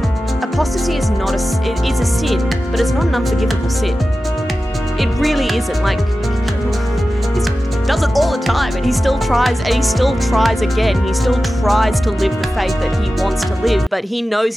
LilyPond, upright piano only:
\new Staff \with { instrumentName = "Upright piano" } { \time 4/4 \key bes \minor \tempo 4 = 121 a8 c'8 f'8 c'8 a8 c'8 a8 c'8 | bes8 c'8 f'8 c'8 bes8 c'8 bes8 c'8 | ees''8 ees'8 ges'8 ees'8 bes8 ees'8 ges'8 ees'8 | aes8 bes8 aes8 bes8 aes'8 bes8 des'8 bes8 |
a8 c'8 f'8 c'8 a8 a'8 a'8 a8 | bes8 c'8 f'8 c'8 bes'8 c'8 bes8 c'8 | ees''8 ees'8 ges'8 ees'8 bes8 ees'8 ges'8 ees'8 | }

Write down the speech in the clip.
Apostasy is not a it is a sin, but it's not an unforgivable sin. It Hmm. really isn't. Like Kichiro, he does it all the time, and he still tries, and he still tries again. He still tries to live the faith that he wants to live, but he knows